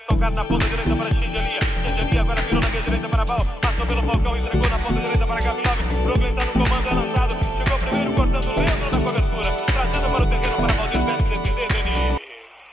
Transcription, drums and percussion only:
0.10 kick, high conga, shaker
0.36 shaker
0.50 high conga
0.61 kick, snare, clap, shaker
0.75 snare
0.86 high conga, shaker
1.01 snare
1.11 kick, shaker
1.26 high conga
1.36 snare, shaker
1.62 kick, snare, clap, shaker
1.76 high conga
1.87 snare, low conga, shaker
2.02 low conga
2.12 kick, high conga, shaker
2.37 clap, shaker
2.52 high conga
2.62 kick, snare, clap, shaker
2.77 snare
2.87 high conga, shaker
3.13 kick, shaker
3.27 closed hi-hat, high conga
3.38 kick, snare, shaker
3.63 kick, clap, shaker
3.78 high conga
3.88 snare, low conga, shaker
4.03 low conga
4.14 kick, high conga, shaker
4.39 shaker
4.54 high conga
4.63 kick, snare, clap, shaker
4.78 snare
4.89 high conga, shaker
5.05 snare
5.14 kick, shaker
5.29 high conga
5.39 snare, shaker
5.65 kick, snare, clap, shaker
5.80 high conga
5.90 snare, low conga, shaker
6.05 low conga
6.15 kick, high conga, shaker
6.40 clap, shaker
6.55 high conga
6.66 kick, snare, clap, shaker
6.80 snare
6.91 high conga, shaker
7.16 kick, shaker
7.30 closed hi-hat, high conga
7.41 kick, snare, shaker
7.66 kick, snare, clap, shaker
7.80 closed hi-hat, high conga
7.91 snare, low conga, shaker
8.06 low conga
8.17 kick, high conga, shaker
8.42 open hi-hat, shaker
8.57 high conga, shaker
8.68 kick, snare, clap, shaker
8.82 snare
8.93 open hi-hat, high conga, shaker
9.07 snare, shaker
9.18 kick, shaker
9.33 high conga
9.43 snare, open hi-hat, shaker
9.58 shaker
9.68 kick, snare, clap, shaker
9.83 high conga
9.93 snare, open hi-hat, low conga, shaker
10.08 low conga, shaker
10.18 kick, high conga, shaker
10.44 clap, open hi-hat, shaker
10.59 high conga, shaker
10.69 kick, snare, clap, shaker
10.83 snare
10.94 open hi-hat, high conga, shaker
11.10 shaker
11.19 kick, shaker
11.34 closed hi-hat, high conga
11.45 kick, snare, open hi-hat, shaker
11.60 shaker
11.70 kick, clap, shaker
11.85 high conga
11.95 snare, open hi-hat, low conga, shaker
12.10 low conga, shaker

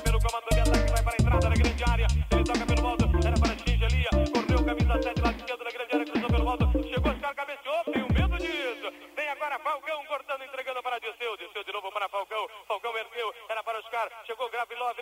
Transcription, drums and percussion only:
0.06 open hi-hat, shaker
0.20 shaker
0.29 closed hi-hat, shaker
0.51 open hi-hat, shaker
0.65 closed hi-hat, shaker
0.74 snare, shaker
0.88 closed hi-hat
0.97 open hi-hat, shaker
1.11 shaker
1.19 kick, closed hi-hat
1.42 open hi-hat
1.56 kick, closed hi-hat
1.64 snare
1.78 closed hi-hat
1.87 open hi-hat
2.09 closed hi-hat
2.32 open hi-hat
2.46 closed hi-hat
2.54 snare
2.68 kick, closed hi-hat
2.77 open hi-hat
2.99 kick, closed hi-hat
3.22 open hi-hat
3.36 kick, closed hi-hat
3.45 snare
3.59 closed hi-hat
3.67 open hi-hat
3.90 closed hi-hat
4.12 open hi-hat
4.26 closed hi-hat
4.35 snare
4.49 kick, closed hi-hat
4.57 open hi-hat
4.80 kick, closed hi-hat
5.02 open hi-hat
5.16 kick, closed hi-hat
5.25 snare
5.39 closed hi-hat
5.48 open hi-hat
5.70 closed hi-hat
5.93 open hi-hat
6.07 closed hi-hat
6.15 snare
6.29 kick, closed hi-hat
6.38 open hi-hat
6.60 kick, closed hi-hat
6.83 open hi-hat
6.97 kick, closed hi-hat
7.05 snare
7.20 closed hi-hat
7.28 open hi-hat
7.51 closed hi-hat
7.73 open hi-hat
7.87 closed hi-hat
7.96 snare
8.10 kick, closed hi-hat
8.18 kick, crash

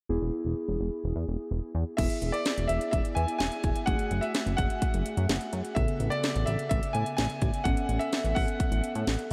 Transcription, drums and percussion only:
1.98 kick, closed hi-hat, crash
2.10 closed hi-hat
2.22 closed hi-hat
2.34 closed hi-hat
2.46 snare, closed hi-hat
2.58 closed hi-hat
2.69 closed hi-hat
2.81 closed hi-hat
2.93 kick, closed hi-hat
3.05 closed hi-hat
3.17 closed hi-hat
3.28 closed hi-hat
3.40 snare, closed hi-hat
3.52 closed hi-hat
3.64 kick, closed hi-hat
3.76 closed hi-hat
3.87 kick, closed hi-hat
3.99 closed hi-hat
4.11 closed hi-hat
4.23 closed hi-hat
4.34 snare, closed hi-hat
4.47 closed hi-hat
4.58 kick, closed hi-hat
4.70 closed hi-hat
4.82 kick, closed hi-hat
4.94 closed hi-hat
5.06 closed hi-hat
5.17 closed hi-hat
5.29 snare, closed hi-hat
5.41 closed hi-hat
5.53 closed hi-hat
5.65 closed hi-hat
5.76 kick, closed hi-hat
5.88 closed hi-hat
6.00 closed hi-hat
6.12 closed hi-hat
6.24 snare, closed hi-hat
6.36 closed hi-hat
6.47 closed hi-hat
6.59 closed hi-hat
6.71 kick, closed hi-hat
6.83 closed hi-hat
6.95 closed hi-hat
7.06 closed hi-hat
7.18 snare, closed hi-hat
7.30 closed hi-hat
7.42 kick, closed hi-hat
7.54 closed hi-hat
7.65 kick, closed hi-hat
7.77 closed hi-hat
7.89 closed hi-hat
8.01 closed hi-hat
8.13 snare, closed hi-hat
8.25 closed hi-hat
8.36 kick, open hi-hat
8.48 closed hi-hat
8.60 kick, closed hi-hat
8.72 closed hi-hat
8.84 closed hi-hat
8.95 closed hi-hat
9.07 snare, closed hi-hat
9.19 closed hi-hat

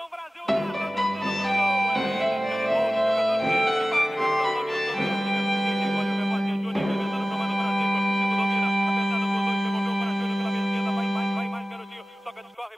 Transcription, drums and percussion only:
0.48 frame drum
1.22 frame drum
1.95 frame drum
2.69 frame drum
3.42 frame drum
4.18 frame drum
4.98 frame drum
5.83 frame drum
6.75 frame drum

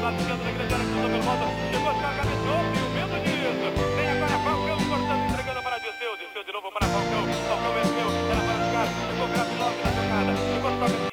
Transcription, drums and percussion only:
0.18 snare, ride
0.69 kick, crash
1.21 snare, ride
1.72 snare, ride
2.23 kick, ride
2.74 snare, ride
3.25 snare, ride
3.76 kick, ride
4.27 snare, ride
4.78 snare, ride
5.29 kick, crash
6.81 kick, crash
7.32 ride
7.83 snare, ride
8.08 ride
8.33 kick, ride
8.84 ride
9.35 snare, ride
9.60 ride
9.85 kick, crash
10.36 ride
10.86 snare, ride

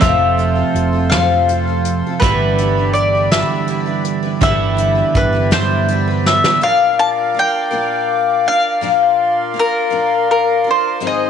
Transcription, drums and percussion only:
0.02 kick, closed hi-hat
0.39 closed hi-hat
0.75 closed hi-hat
1.11 snare, closed hi-hat
1.49 closed hi-hat
1.85 closed hi-hat
2.22 kick, closed hi-hat
2.58 closed hi-hat
2.95 closed hi-hat
3.31 snare, closed hi-hat
3.67 closed hi-hat
4.04 closed hi-hat
4.41 kick, closed hi-hat
4.78 closed hi-hat
5.15 kick, closed hi-hat
5.51 snare, closed hi-hat
5.88 closed hi-hat
6.26 snare
6.44 snare

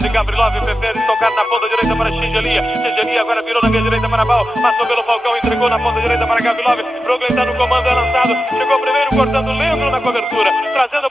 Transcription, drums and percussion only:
0.00 riq
0.95 riq
1.83 riq
2.75 riq
3.63 riq
4.56 riq
5.44 riq
6.05 riq
6.40 riq
7.02 riq
7.30 riq
7.91 riq
8.25 riq
9.12 riq
9.72 riq
10.05 riq

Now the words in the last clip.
de Gabrilov, prefere tocar na ponta direita para Xingelia. Xingelia agora virou na minha direita para Bal. Passou pelo Falcão, entregou na ponta direita para Gavilov. Brooklyn está no comando, é lançado. Chegou primeiro cortando Leandro na cobertura. Trazendo